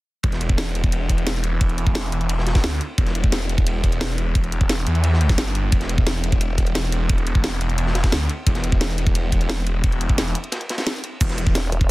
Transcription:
0.23 E1, kick, closed hi-hat, ride
0.32 snare, closed hi-hat
0.41 closed hi-hat, ride
0.49 kick
0.58 E1, snare, closed hi-hat, ride
0.75 closed hi-hat, ride
0.84 kick, closed hi-hat
0.92 closed hi-hat, ride
1.09 kick, closed hi-hat, ride
1.18 closed hi-hat, ride
1.27 snare, closed hi-hat, ride
1.43 closed hi-hat, ride
1.61 kick, closed hi-hat, ride
1.69 closed hi-hat
1.78 closed hi-hat, ride
1.87 kick
1.95 E1, snare, closed hi-hat, ride
2.12 E1, closed hi-hat, ride
2.21 closed hi-hat
2.29 closed hi-hat, ride
2.38 snare
2.46 snare, closed hi-hat, ride
2.54 kick, snare, closed hi-hat, ride
2.64 D2, snare, closed hi-hat, ride
2.81 closed hi-hat, ride
2.98 E1, kick, closed hi-hat, ride
3.06 snare, closed hi-hat
3.15 closed hi-hat, ride
3.24 kick
3.32 E1, snare, closed hi-hat, ride
3.49 closed hi-hat, ride
3.58 kick, closed hi-hat
3.67 closed hi-hat, ride
3.84 kick, closed hi-hat, ride
3.92 closed hi-hat, ride
4.00 snare, closed hi-hat, ride
4.18 closed hi-hat, ride
4.35 kick, closed hi-hat, ride
4.44 closed hi-hat
4.52 closed hi-hat, ride
4.61 kick
4.69 E1, snare, closed hi-hat, ride
4.87 E2, closed hi-hat, ride
4.95 closed hi-hat
5.04 closed hi-hat, ride
5.13 snare
5.21 closed hi-hat, ride
5.29 kick, snare, closed hi-hat
5.38 G1, snare, closed hi-hat, ride
5.55 closed hi-hat, ride
5.72 E1, kick, closed hi-hat, ride
5.81 snare, closed hi-hat
5.89 closed hi-hat, ride
5.98 kick
6.07 E1, snare, closed hi-hat, ride
6.24 closed hi-hat, ride
6.32 kick, closed hi-hat
6.41 closed hi-hat, ride
6.58 kick, closed hi-hat, ride
6.66 closed hi-hat, ride
6.75 snare, closed hi-hat, ride
6.92 closed hi-hat, ride
7.09 kick, closed hi-hat, ride
7.18 closed hi-hat
7.27 closed hi-hat, ride
7.35 kick
7.44 E1, snare, closed hi-hat, ride
7.61 E1, closed hi-hat, ride
7.70 closed hi-hat
7.78 closed hi-hat, ride
7.87 snare
7.95 snare, closed hi-hat, ride
8.04 kick, snare, closed hi-hat, ride
8.12 D2, snare, closed hi-hat, ride
8.29 closed hi-hat, ride
8.46 E1, kick, closed hi-hat, ride
8.55 snare, closed hi-hat
8.64 closed hi-hat, ride
8.72 kick
8.81 E1, snare, closed hi-hat, ride
8.98 closed hi-hat, ride
9.07 kick, closed hi-hat
9.15 closed hi-hat, ride
9.32 kick, closed hi-hat, ride
9.41 closed hi-hat, ride
9.49 snare, closed hi-hat, ride
9.66 closed hi-hat, ride
9.84 kick, closed hi-hat, ride
9.92 closed hi-hat
10.01 closed hi-hat, ride
10.09 kick
10.18 E1, snare, closed hi-hat, ride
10.35 closed hi-hat, ride
10.44 closed hi-hat
10.52 snare, closed hi-hat, ride
10.61 closed hi-hat
10.69 snare, closed hi-hat, ride
10.78 snare, closed hi-hat, ride
10.86 snare, closed hi-hat, ride
11.04 closed hi-hat, ride
11.21 E1, kick, closed hi-hat, ride, crash, shaker
11.29 snare, closed hi-hat
11.37 closed hi-hat, ride, shaker
11.47 kick
11.55 E1, snare, closed hi-hat, ride, shaker
11.72 closed hi-hat, ride
11.81 kick, closed hi-hat

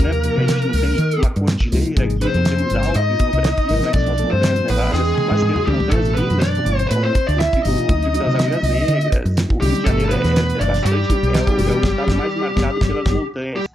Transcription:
Already playing: A#3 A#4
0.00 D#2 C3 F3 A#3 D#4 G4, kick
0.12 closed hi-hat
0.24 C3 F3 A#3 D#4 G4, closed hi-hat
0.38 C3
0.48 snare, closed hi-hat
0.62 closed hi-hat
0.73 C#2, open hi-hat
0.98 D#3, closed hi-hat
1.11 closed hi-hat
1.23 kick, closed hi-hat
1.36 G2, closed hi-hat
1.47 snare, closed hi-hat
1.60 kick
1.72 C#2 C3 F3 A#3 D#4 F4, open hi-hat
1.85 closed hi-hat
1.96 G#1 C3 F3 A#3 D#4 G#4, kick, closed hi-hat
2.10 closed hi-hat
2.21 C3 F3 A#3 C4 D#4 G#4 C5, closed hi-hat
2.34 F2, closed hi-hat
2.45 snare, closed hi-hat
2.58 closed hi-hat
2.70 G1, closed hi-hat
2.83 snare, closed hi-hat
2.94 G#2 D#4 D#5, closed hi-hat
3.19 kick, closed hi-hat
3.33 C2, closed hi-hat
3.44 snare, closed hi-hat
3.57 kick, closed hi-hat
3.69 G#1 C3 F3 A#3 D#4 A#4, open hi-hat
3.82 snare, closed hi-hat
3.93 B1 F3 A3 B3 D4 A4 D5, kick, closed hi-hat
4.06 closed hi-hat
4.18 F3 A3 D4 A4, closed hi-hat
4.31 G2 C4 C5
4.43 snare, closed hi-hat
4.56 closed hi-hat
4.68 A1 B3 B4, open hi-hat
4.92 E2 E3 G#3 C4 D4 G#4 G5, snare
5.18 high tom
5.31 G#2
5.42 mid tom
5.56 mid tom
5.66 D2 E3 G3 G#3 C4 D4 G4, floor tom
5.80 floor tom
5.90 A1 B2 E3 A3 D4 G4 A4, kick, closed hi-hat
6.05 closed hi-hat
6.15 B2 E3 A3 B3 D4 G4 B4, closed hi-hat
6.30 F#2, closed hi-hat
6.39 D4 D5, snare, closed hi-hat
6.55 closed hi-hat
6.66 G1, closed hi-hat
6.79 closed hi-hat
6.87 A2 C4 B4 C5, closed hi-hat
7.02 C4 C5
7.15 kick, closed hi-hat
7.27 D2 D4 D5, closed hi-hat
7.39 E4 E5, snare, closed hi-hat
7.53 kick, closed hi-hat
7.63 G1 B2 E3 A3 D4 D#4 G4 D#5, open hi-hat
7.78 closed hi-hat
7.88 D2 D3 F#3 A3 C4 D#4, kick, closed hi-hat
8.02 closed hi-hat
8.13 D3 F#3 A3 C4 F#4, closed hi-hat
8.27 C3
8.39 snare, closed hi-hat
8.52 closed hi-hat
8.63 C2, open hi-hat
8.88 D3, closed hi-hat
9.01 closed hi-hat
9.12 kick, closed hi-hat
9.25 F#2, closed hi-hat
9.37 snare, closed hi-hat
9.50 kick
9.61 C2 D3 F#3 G3 A3 C4 D#4 G4, open hi-hat
9.75 closed hi-hat
9.84 G1 B2 E3 A3 D4 G4 A4, kick, closed hi-hat
10.00 closed hi-hat
10.09 B2 E3 A3 B3 D4 G4 B4, closed hi-hat
10.24 E2, snare, closed hi-hat
10.36 snare, closed hi-hat
10.50 closed hi-hat
10.59 F#1 D4 D5, closed hi-hat
10.74 snare, closed hi-hat
10.83 G2 G3 G4, closed hi-hat
11.10 kick, closed hi-hat
11.23 B1, closed hi-hat
11.34 snare, closed hi-hat
11.47 kick, closed hi-hat
11.57 F#1 B2 E3 A3 D4 F#4, open hi-hat
11.72 closed hi-hat
11.82 G1 F#3 G3 B3, kick, snare
12.06 G1 F#3 G3 B3, kick, snare
12.55 G1 F#3 G3 B3, kick, snare
12.80 G1 F#3 G3 B3, kick, snare
13.05 G1 F#3 G3 B3, kick, snare
13.56 G3 G4

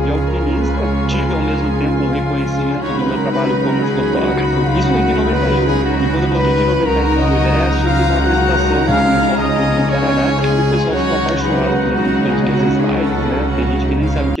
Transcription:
Already playing: C#2 C#3 F3 G#3 F4 G#4 F5 G#5
0.26 C#4 A#4 A#5
0.60 B4 B5
0.76 F3 G#3 C#5 C#6
1.11 B4 B5
1.28 F4 A#4 A#5
1.62 G#4 G#5
1.78 F3 G#3 C#4 F4 F5
1.97 B3
2.13 C#4
2.81 C#2 C#3 D#3 F#3 D#4 F4 C#5 F#5 B5 C#6
2.98 B4 B5
3.15 A#4 A#5
3.31 D#3 F#3 D#4 B4 B5
3.65 A#4 A#5
3.82 G#4 G#5
4.15 F#4 F#5
4.33 C#4
4.50 B3
4.66 D#4 F4 F5
4.83 D#3 F#3 C#4 F#4 F#5
5.00 B3
5.18 D#4
5.32 D#3 F#3 F4 B4 B5
5.66 G#4 G#5
5.83 D#3 F#3 D#4 F#4 F#5
6.01 C#4
6.18 D#4
6.34 D#3 F#3 B4 B5
6.84 C#2 C#3 D#3 F#3 D#4 F#4 A#4 F#5 A#5
7.18 D#5 D#6
7.85 D#3 F#3 F4 F5 F6
8.20 F#4 F#5 F#6
8.87 C#3 F3 G#3 C#4 F5 G#5 F6
9.05 F4
9.22 D#4
9.38 C#4 D#5 D#6
9.89 C#3 G#3 C#5 G#5 C#6
10.39 C#3 G#3 F4 G#4 G#5
10.58 D#4
10.74 F4
10.89 C#2 C#3 D#3 F#3 D#4 F#4 C#5 F#5 C#6
11.41 D#3 F#3 D#4 G#4 B4 F#5 B5
11.59 F#4
11.77 F4
11.92 D#3 F#3 D#4 F#4 F#5
12.27 G#4 G#5
12.44 D#3 F#3 D#4 F#4 F#5
12.70 F4
12.79 G#4 G#5
12.96 C#3 F#3 C#4 F#4 A4 F#5 A5
13.48 C#3 F#3 C#4 F#4 F#5
13.83 D#4 D#5
14.00 C#3 D#3 F3 G#3 C#4 D#4 F4 C#5 F5
14.17 C#3
14.23 C#3
14.30 C#3

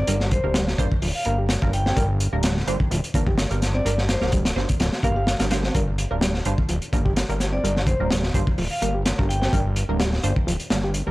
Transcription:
Already playing: D5
0.07 G1 G3 A#3 D4 A#4, closed hi-hat
0.20 snare
0.31 C5, kick, closed hi-hat
0.44 D1 G3 A#3 D4 A#4
0.54 G3, snare, closed hi-hat
0.68 snare
0.78 G1 G3 A#3 D4 C5, kick, closed hi-hat
0.92 kick
1.02 D1 F3, open hi-hat
1.15 F5
1.25 G1 G3 A#3 D4 A#4, closed hi-hat
1.39 G4
1.49 snare, closed hi-hat
1.62 G1 G3 A#3 D4 A#4, kick
1.73 G5, closed hi-hat
1.86 C4 G5, snare
1.97 G1 G3 A#3 D4 A#4, kick, closed hi-hat
2.20 closed hi-hat
2.33 D1 G3 A#3 D4 A#4
2.43 G3, snare, closed hi-hat
2.57 snare
2.67 G1 G3 A#3 D4 C5, closed hi-hat
2.80 kick
2.91 D1 F3, closed hi-hat
3.04 closed hi-hat
3.14 G1 G3 A#3 D4 A#4, kick, closed hi-hat
3.27 G4, kick
3.38 snare, closed hi-hat
3.51 G1 G3 A#3 D4 A#4, closed hi-hat
3.62 snare, closed hi-hat
3.74 C4 D5
3.85 G1 G3 A#3 D4 A#4, closed hi-hat
3.98 snare
4.09 C5, snare, closed hi-hat
4.21 D1 G3 A#3 D4 A#4, snare
4.32 G3, kick, closed hi-hat
4.45 snare, closed hi-hat
4.56 G1 G3 A#3 D4 C5, snare
4.69 kick, closed hi-hat
4.80 D1 F3, snare, closed hi-hat
4.93 snare
5.03 G1 G3 A#3 D4 A#4 F5, kick, closed hi-hat
5.16 G4 F5
5.27 snare, closed hi-hat
5.40 G1 G3 A#3 D4 A#4, snare, closed hi-hat
5.51 G3 A#3 D4 C5, snare, closed hi-hat
5.63 C4, snare
5.74 G1 G3 A#3 D4 A#4, kick, closed hi-hat
5.98 closed hi-hat
6.11 D1 G3 A#3 D4 A#4
6.21 G3, snare, closed hi-hat
6.34 snare
6.45 G1 G3 A#3 D4 C5, closed hi-hat
6.58 kick
6.69 D1 F3, closed hi-hat
6.82 closed hi-hat
6.93 G1 G3 A#3 D4 A#4, kick, closed hi-hat
7.05 G4, kick
7.16 snare, closed hi-hat
7.29 G1 G3 A#3 D4 A#4, closed hi-hat
7.40 snare, closed hi-hat
7.53 C4 D5
7.64 G1 G3 A#3 D4 A#4, closed hi-hat
7.76 snare
7.87 C5, kick, closed hi-hat
8.00 D1 G3 A#3 D4 A#4
8.11 G3, snare, closed hi-hat
8.23 snare
8.34 G1 G3 A#3 D4 C5, kick, closed hi-hat
8.47 kick
8.58 D1 F3, open hi-hat
8.71 F5
8.82 G1 G3 A#3 D4 A#4, closed hi-hat
8.94 G4
9.06 snare, closed hi-hat
9.18 G1 G3 A#3 D4 A#4, kick
9.29 G5, closed hi-hat
9.42 C4 G5, snare
9.53 G1 G3 A#3 D4 A#4, kick, closed hi-hat
9.76 closed hi-hat
9.89 D1 G3 A#3 D4 A#4
10.00 G3, snare, closed hi-hat
10.13 snare
10.23 G1 G3 A#3 D4 C5, closed hi-hat
10.36 kick
10.47 D1 F3, closed hi-hat
10.60 closed hi-hat
10.70 G1 G3 A#3 D4 A#4, snare, closed hi-hat
10.84 G4
10.94 closed hi-hat
11.07 G1 G3 A#3 D4 A#4

